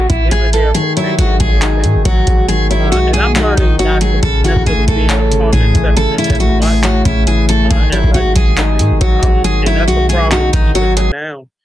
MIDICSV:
0, 0, Header, 1, 5, 480
1, 0, Start_track
1, 0, Tempo, 434783
1, 828, Time_signature, 4, 2, 24, 8
1, 12274, End_track
2, 0, Start_track
2, 0, Title_t, "Steel-string acoustic guitar"
2, 0, Program_c, 0, 25
2, 105, Note_on_c, 0, 64, 71
2, 298, Note_off_c, 0, 64, 0
2, 347, Note_on_c, 0, 68, 81
2, 539, Note_off_c, 0, 68, 0
2, 591, Note_on_c, 0, 69, 79
2, 782, Note_off_c, 0, 69, 0
2, 822, Note_on_c, 0, 68, 97
2, 1016, Note_off_c, 0, 68, 0
2, 1067, Note_on_c, 0, 64, 78
2, 1259, Note_off_c, 0, 64, 0
2, 1309, Note_on_c, 0, 66, 83
2, 1500, Note_off_c, 0, 66, 0
2, 1546, Note_on_c, 0, 68, 82
2, 2224, Note_off_c, 0, 68, 0
2, 2267, Note_on_c, 0, 66, 76
2, 2719, Note_off_c, 0, 66, 0
2, 2742, Note_on_c, 0, 68, 96
2, 2936, Note_off_c, 0, 68, 0
2, 2987, Note_on_c, 0, 64, 78
2, 3179, Note_off_c, 0, 64, 0
2, 3221, Note_on_c, 0, 66, 83
2, 3416, Note_off_c, 0, 66, 0
2, 3458, Note_on_c, 0, 68, 85
2, 3654, Note_off_c, 0, 68, 0
2, 3707, Note_on_c, 0, 66, 77
2, 3899, Note_off_c, 0, 66, 0
2, 3944, Note_on_c, 0, 63, 81
2, 4137, Note_off_c, 0, 63, 0
2, 4186, Note_on_c, 0, 66, 84
2, 4379, Note_off_c, 0, 66, 0
2, 4429, Note_on_c, 0, 68, 83
2, 4620, Note_off_c, 0, 68, 0
2, 4668, Note_on_c, 0, 69, 94
2, 4860, Note_off_c, 0, 69, 0
2, 4904, Note_on_c, 0, 66, 81
2, 5098, Note_off_c, 0, 66, 0
2, 5152, Note_on_c, 0, 68, 78
2, 5342, Note_off_c, 0, 68, 0
2, 5391, Note_on_c, 0, 69, 78
2, 6066, Note_off_c, 0, 69, 0
2, 6100, Note_on_c, 0, 68, 86
2, 6555, Note_off_c, 0, 68, 0
2, 6588, Note_on_c, 0, 69, 96
2, 6780, Note_off_c, 0, 69, 0
2, 6825, Note_on_c, 0, 64, 77
2, 7018, Note_off_c, 0, 64, 0
2, 7064, Note_on_c, 0, 66, 76
2, 7258, Note_off_c, 0, 66, 0
2, 7312, Note_on_c, 0, 68, 73
2, 7502, Note_off_c, 0, 68, 0
2, 7551, Note_on_c, 0, 66, 80
2, 7741, Note_off_c, 0, 66, 0
2, 7786, Note_on_c, 0, 64, 69
2, 7979, Note_off_c, 0, 64, 0
2, 8028, Note_on_c, 0, 68, 78
2, 8220, Note_off_c, 0, 68, 0
2, 8273, Note_on_c, 0, 69, 82
2, 8463, Note_off_c, 0, 69, 0
2, 8506, Note_on_c, 0, 68, 99
2, 8699, Note_off_c, 0, 68, 0
2, 8750, Note_on_c, 0, 64, 82
2, 8941, Note_off_c, 0, 64, 0
2, 8991, Note_on_c, 0, 66, 81
2, 9182, Note_off_c, 0, 66, 0
2, 9227, Note_on_c, 0, 68, 81
2, 9904, Note_off_c, 0, 68, 0
2, 9950, Note_on_c, 0, 66, 78
2, 10400, Note_off_c, 0, 66, 0
2, 10425, Note_on_c, 0, 68, 99
2, 10618, Note_off_c, 0, 68, 0
2, 10668, Note_on_c, 0, 64, 78
2, 10860, Note_off_c, 0, 64, 0
2, 10903, Note_on_c, 0, 66, 81
2, 11097, Note_off_c, 0, 66, 0
2, 11140, Note_on_c, 0, 68, 81
2, 11335, Note_off_c, 0, 68, 0
2, 11390, Note_on_c, 0, 66, 76
2, 11581, Note_off_c, 0, 66, 0
2, 11625, Note_on_c, 0, 63, 86
2, 11818, Note_off_c, 0, 63, 0
2, 11869, Note_on_c, 0, 66, 86
2, 12060, Note_off_c, 0, 66, 0
2, 12108, Note_on_c, 0, 68, 83
2, 12274, Note_off_c, 0, 68, 0
2, 12274, End_track
3, 0, Start_track
3, 0, Title_t, "Grand piano"
3, 0, Program_c, 1, 0
3, 828, Note_on_c, 1, 51, 86
3, 1062, Control_c, 1, 64, 127
3, 1070, Note_on_c, 1, 54, 77
3, 1308, Note_on_c, 1, 56, 75
3, 1787, Note_on_c, 1, 63, 80
3, 2007, Note_off_c, 1, 51, 0
3, 2024, Note_on_c, 1, 51, 77
3, 2251, Note_off_c, 1, 54, 0
3, 2268, Note_on_c, 1, 54, 95
3, 2491, Note_off_c, 1, 56, 0
3, 2508, Note_on_c, 1, 56, 81
3, 2732, Note_off_c, 1, 51, 0
3, 2748, Note_on_c, 1, 51, 83
3, 2970, Note_off_c, 1, 54, 0
3, 2987, Note_off_c, 1, 63, 0
3, 2987, Note_on_c, 1, 54, 77
3, 3213, Note_off_c, 1, 56, 0
3, 3230, Note_on_c, 1, 56, 78
3, 3706, Note_on_c, 1, 63, 88
3, 3936, Note_off_c, 1, 51, 0
3, 3952, Note_on_c, 1, 51, 79
3, 4169, Note_off_c, 1, 54, 0
3, 4186, Note_on_c, 1, 54, 98
3, 4414, Note_off_c, 1, 56, 0
3, 4430, Note_on_c, 1, 56, 82
3, 4665, Note_on_c, 1, 49, 95
3, 4667, Note_off_c, 1, 54, 0
3, 4667, Note_off_c, 1, 63, 0
3, 4669, Note_off_c, 1, 56, 0
3, 4670, Note_off_c, 1, 51, 0
3, 4683, Control_c, 1, 64, 0
3, 4875, Control_c, 1, 64, 127
3, 4907, Note_on_c, 1, 52, 83
3, 5147, Note_on_c, 1, 57, 77
3, 5622, Note_on_c, 1, 73, 91
3, 5844, Note_off_c, 1, 49, 0
3, 5861, Note_on_c, 1, 49, 74
3, 6095, Note_off_c, 1, 52, 0
3, 6111, Note_on_c, 1, 52, 90
3, 6328, Note_off_c, 1, 57, 0
3, 6345, Note_on_c, 1, 57, 73
3, 6567, Note_off_c, 1, 49, 0
3, 6583, Note_on_c, 1, 49, 86
3, 6811, Note_off_c, 1, 52, 0
3, 6825, Note_off_c, 1, 73, 0
3, 6828, Note_on_c, 1, 52, 73
3, 7052, Note_off_c, 1, 57, 0
3, 7068, Note_on_c, 1, 57, 79
3, 7543, Note_on_c, 1, 73, 85
3, 7769, Note_off_c, 1, 49, 0
3, 7785, Note_on_c, 1, 49, 82
3, 8014, Note_off_c, 1, 52, 0
3, 8031, Note_on_c, 1, 52, 87
3, 8252, Note_off_c, 1, 57, 0
3, 8268, Note_on_c, 1, 57, 79
3, 8505, Note_off_c, 1, 73, 0
3, 8507, Note_off_c, 1, 49, 0
3, 8507, Note_on_c, 1, 51, 84
3, 8508, Note_off_c, 1, 57, 0
3, 8509, Note_off_c, 1, 52, 0
3, 8523, Control_c, 1, 64, 0
3, 8718, Control_c, 1, 64, 127
3, 8751, Note_on_c, 1, 54, 76
3, 8989, Note_on_c, 1, 56, 79
3, 9467, Note_on_c, 1, 63, 84
3, 9688, Note_off_c, 1, 51, 0
3, 9704, Note_on_c, 1, 51, 75
3, 9932, Note_off_c, 1, 54, 0
3, 9948, Note_on_c, 1, 54, 95
3, 10172, Note_off_c, 1, 56, 0
3, 10188, Note_on_c, 1, 56, 81
3, 10413, Note_off_c, 1, 51, 0
3, 10429, Note_on_c, 1, 51, 83
3, 10650, Note_off_c, 1, 54, 0
3, 10666, Note_on_c, 1, 54, 78
3, 10668, Note_off_c, 1, 63, 0
3, 10895, Note_off_c, 1, 56, 0
3, 10911, Note_on_c, 1, 56, 76
3, 11386, Note_on_c, 1, 63, 91
3, 11616, Note_off_c, 1, 51, 0
3, 11633, Note_on_c, 1, 51, 74
3, 11851, Note_off_c, 1, 54, 0
3, 11868, Note_on_c, 1, 54, 101
3, 12095, Note_off_c, 1, 56, 0
3, 12112, Note_on_c, 1, 56, 82
3, 12274, Note_off_c, 1, 51, 0
3, 12274, Note_off_c, 1, 54, 0
3, 12274, Note_off_c, 1, 56, 0
3, 12274, Note_off_c, 1, 63, 0
3, 12274, End_track
4, 0, Start_track
4, 0, Title_t, "808-style bass"
4, 0, Program_c, 2, 38
4, 108, Note_on_c, 2, 33, 104
4, 799, Note_off_c, 2, 33, 0
4, 1308, Note_on_c, 2, 32, 101
4, 1539, Note_off_c, 2, 32, 0
4, 1547, Note_on_c, 2, 32, 106
4, 2028, Note_on_c, 2, 44, 98
4, 2044, Note_off_c, 2, 32, 0
4, 2155, Note_on_c, 2, 32, 97
4, 2172, Note_off_c, 2, 44, 0
4, 2262, Note_off_c, 2, 32, 0
4, 2267, Note_on_c, 2, 32, 101
4, 2498, Note_off_c, 2, 32, 0
4, 2508, Note_on_c, 2, 32, 104
4, 3227, Note_on_c, 2, 35, 98
4, 3243, Note_off_c, 2, 32, 0
4, 3911, Note_off_c, 2, 35, 0
4, 3948, Note_on_c, 2, 32, 108
4, 4639, Note_off_c, 2, 32, 0
4, 4667, Note_on_c, 2, 33, 113
4, 5020, Note_off_c, 2, 33, 0
4, 5035, Note_on_c, 2, 33, 102
4, 5143, Note_off_c, 2, 33, 0
4, 5148, Note_on_c, 2, 33, 105
4, 5378, Note_off_c, 2, 33, 0
4, 5387, Note_on_c, 2, 33, 109
4, 5867, Note_on_c, 2, 32, 103
4, 5884, Note_off_c, 2, 33, 0
4, 5995, Note_on_c, 2, 33, 101
4, 6012, Note_off_c, 2, 32, 0
4, 6102, Note_off_c, 2, 33, 0
4, 6107, Note_on_c, 2, 45, 105
4, 6338, Note_off_c, 2, 45, 0
4, 6347, Note_on_c, 2, 33, 102
4, 6700, Note_off_c, 2, 33, 0
4, 6955, Note_on_c, 2, 33, 106
4, 7755, Note_off_c, 2, 33, 0
4, 7787, Note_on_c, 2, 33, 109
4, 8479, Note_off_c, 2, 33, 0
4, 8507, Note_on_c, 2, 32, 115
4, 8860, Note_off_c, 2, 32, 0
4, 8875, Note_on_c, 2, 32, 100
4, 8981, Note_off_c, 2, 32, 0
4, 8988, Note_on_c, 2, 32, 101
4, 9219, Note_off_c, 2, 32, 0
4, 9227, Note_on_c, 2, 32, 105
4, 9707, Note_on_c, 2, 44, 100
4, 9724, Note_off_c, 2, 32, 0
4, 9835, Note_on_c, 2, 32, 96
4, 9852, Note_off_c, 2, 44, 0
4, 9942, Note_off_c, 2, 32, 0
4, 9948, Note_on_c, 2, 32, 100
4, 10179, Note_off_c, 2, 32, 0
4, 10188, Note_on_c, 2, 32, 106
4, 10908, Note_on_c, 2, 35, 100
4, 10924, Note_off_c, 2, 32, 0
4, 11592, Note_off_c, 2, 35, 0
4, 11629, Note_on_c, 2, 32, 101
4, 12274, Note_off_c, 2, 32, 0
4, 12274, End_track
5, 0, Start_track
5, 0, Title_t, "Drums"
5, 107, Note_on_c, 9, 42, 75
5, 108, Note_on_c, 9, 36, 94
5, 217, Note_off_c, 9, 42, 0
5, 218, Note_off_c, 9, 36, 0
5, 346, Note_on_c, 9, 42, 83
5, 456, Note_off_c, 9, 42, 0
5, 586, Note_on_c, 9, 42, 84
5, 697, Note_off_c, 9, 42, 0
5, 827, Note_on_c, 9, 42, 76
5, 937, Note_off_c, 9, 42, 0
5, 1068, Note_on_c, 9, 42, 65
5, 1179, Note_off_c, 9, 42, 0
5, 1309, Note_on_c, 9, 42, 64
5, 1419, Note_off_c, 9, 42, 0
5, 1545, Note_on_c, 9, 42, 69
5, 1547, Note_on_c, 9, 36, 84
5, 1656, Note_off_c, 9, 42, 0
5, 1657, Note_off_c, 9, 36, 0
5, 1785, Note_on_c, 9, 42, 86
5, 1788, Note_on_c, 9, 39, 124
5, 1895, Note_off_c, 9, 42, 0
5, 1898, Note_off_c, 9, 39, 0
5, 2027, Note_on_c, 9, 42, 74
5, 2138, Note_off_c, 9, 42, 0
5, 2266, Note_on_c, 9, 42, 85
5, 2267, Note_on_c, 9, 36, 99
5, 2377, Note_off_c, 9, 42, 0
5, 2378, Note_off_c, 9, 36, 0
5, 2506, Note_on_c, 9, 42, 86
5, 2507, Note_on_c, 9, 36, 91
5, 2617, Note_off_c, 9, 42, 0
5, 2618, Note_off_c, 9, 36, 0
5, 2747, Note_on_c, 9, 42, 74
5, 2858, Note_off_c, 9, 42, 0
5, 2989, Note_on_c, 9, 42, 64
5, 3099, Note_off_c, 9, 42, 0
5, 3229, Note_on_c, 9, 42, 65
5, 3339, Note_off_c, 9, 42, 0
5, 3466, Note_on_c, 9, 42, 67
5, 3576, Note_off_c, 9, 42, 0
5, 3705, Note_on_c, 9, 42, 84
5, 3708, Note_on_c, 9, 39, 122
5, 3815, Note_off_c, 9, 42, 0
5, 3818, Note_off_c, 9, 39, 0
5, 3947, Note_on_c, 9, 42, 77
5, 3948, Note_on_c, 9, 36, 92
5, 4058, Note_off_c, 9, 36, 0
5, 4058, Note_off_c, 9, 42, 0
5, 4186, Note_on_c, 9, 42, 83
5, 4297, Note_off_c, 9, 42, 0
5, 4427, Note_on_c, 9, 42, 86
5, 4537, Note_off_c, 9, 42, 0
5, 4667, Note_on_c, 9, 36, 120
5, 4667, Note_on_c, 9, 42, 75
5, 4778, Note_off_c, 9, 36, 0
5, 4778, Note_off_c, 9, 42, 0
5, 4909, Note_on_c, 9, 42, 64
5, 5019, Note_off_c, 9, 42, 0
5, 5035, Note_on_c, 9, 36, 102
5, 5146, Note_off_c, 9, 36, 0
5, 5149, Note_on_c, 9, 42, 65
5, 5260, Note_off_c, 9, 42, 0
5, 5385, Note_on_c, 9, 42, 67
5, 5387, Note_on_c, 9, 36, 87
5, 5496, Note_off_c, 9, 42, 0
5, 5497, Note_off_c, 9, 36, 0
5, 5625, Note_on_c, 9, 42, 86
5, 5628, Note_on_c, 9, 39, 124
5, 5735, Note_off_c, 9, 42, 0
5, 5738, Note_off_c, 9, 39, 0
5, 5868, Note_on_c, 9, 42, 74
5, 5979, Note_off_c, 9, 42, 0
5, 6107, Note_on_c, 9, 36, 98
5, 6107, Note_on_c, 9, 42, 85
5, 6217, Note_off_c, 9, 42, 0
5, 6218, Note_off_c, 9, 36, 0
5, 6346, Note_on_c, 9, 42, 88
5, 6347, Note_on_c, 9, 36, 95
5, 6456, Note_off_c, 9, 42, 0
5, 6458, Note_off_c, 9, 36, 0
5, 6587, Note_on_c, 9, 42, 76
5, 6697, Note_off_c, 9, 42, 0
5, 6827, Note_on_c, 9, 42, 64
5, 6891, Note_off_c, 9, 42, 0
5, 6891, Note_on_c, 9, 42, 57
5, 6954, Note_off_c, 9, 42, 0
5, 6954, Note_on_c, 9, 42, 48
5, 6955, Note_on_c, 9, 36, 101
5, 7011, Note_off_c, 9, 42, 0
5, 7011, Note_on_c, 9, 42, 39
5, 7066, Note_off_c, 9, 36, 0
5, 7070, Note_off_c, 9, 42, 0
5, 7070, Note_on_c, 9, 42, 61
5, 7180, Note_off_c, 9, 42, 0
5, 7306, Note_on_c, 9, 46, 50
5, 7416, Note_off_c, 9, 46, 0
5, 7545, Note_on_c, 9, 42, 84
5, 7548, Note_on_c, 9, 39, 123
5, 7655, Note_off_c, 9, 42, 0
5, 7658, Note_off_c, 9, 39, 0
5, 7787, Note_on_c, 9, 42, 75
5, 7788, Note_on_c, 9, 36, 92
5, 7897, Note_off_c, 9, 42, 0
5, 7898, Note_off_c, 9, 36, 0
5, 8026, Note_on_c, 9, 42, 82
5, 8136, Note_off_c, 9, 42, 0
5, 8266, Note_on_c, 9, 42, 84
5, 8377, Note_off_c, 9, 42, 0
5, 8507, Note_on_c, 9, 42, 76
5, 8508, Note_on_c, 9, 36, 117
5, 8617, Note_off_c, 9, 42, 0
5, 8618, Note_off_c, 9, 36, 0
5, 8748, Note_on_c, 9, 42, 64
5, 8858, Note_off_c, 9, 42, 0
5, 8876, Note_on_c, 9, 36, 100
5, 8986, Note_off_c, 9, 36, 0
5, 8990, Note_on_c, 9, 42, 65
5, 9100, Note_off_c, 9, 42, 0
5, 9224, Note_on_c, 9, 42, 70
5, 9227, Note_on_c, 9, 36, 85
5, 9335, Note_off_c, 9, 42, 0
5, 9337, Note_off_c, 9, 36, 0
5, 9464, Note_on_c, 9, 42, 83
5, 9468, Note_on_c, 9, 39, 122
5, 9575, Note_off_c, 9, 42, 0
5, 9578, Note_off_c, 9, 39, 0
5, 9707, Note_on_c, 9, 42, 73
5, 9818, Note_off_c, 9, 42, 0
5, 9946, Note_on_c, 9, 42, 84
5, 9948, Note_on_c, 9, 36, 100
5, 10057, Note_off_c, 9, 42, 0
5, 10058, Note_off_c, 9, 36, 0
5, 10186, Note_on_c, 9, 42, 86
5, 10188, Note_on_c, 9, 36, 94
5, 10297, Note_off_c, 9, 42, 0
5, 10299, Note_off_c, 9, 36, 0
5, 10427, Note_on_c, 9, 42, 77
5, 10538, Note_off_c, 9, 42, 0
5, 10669, Note_on_c, 9, 42, 62
5, 10780, Note_off_c, 9, 42, 0
5, 10910, Note_on_c, 9, 42, 64
5, 11021, Note_off_c, 9, 42, 0
5, 11147, Note_on_c, 9, 42, 69
5, 11258, Note_off_c, 9, 42, 0
5, 11386, Note_on_c, 9, 42, 83
5, 11390, Note_on_c, 9, 39, 125
5, 11497, Note_off_c, 9, 42, 0
5, 11500, Note_off_c, 9, 39, 0
5, 11629, Note_on_c, 9, 36, 94
5, 11629, Note_on_c, 9, 42, 77
5, 11740, Note_off_c, 9, 36, 0
5, 11740, Note_off_c, 9, 42, 0
5, 11869, Note_on_c, 9, 42, 82
5, 11979, Note_off_c, 9, 42, 0
5, 12108, Note_on_c, 9, 42, 86
5, 12219, Note_off_c, 9, 42, 0
5, 12274, End_track
0, 0, End_of_file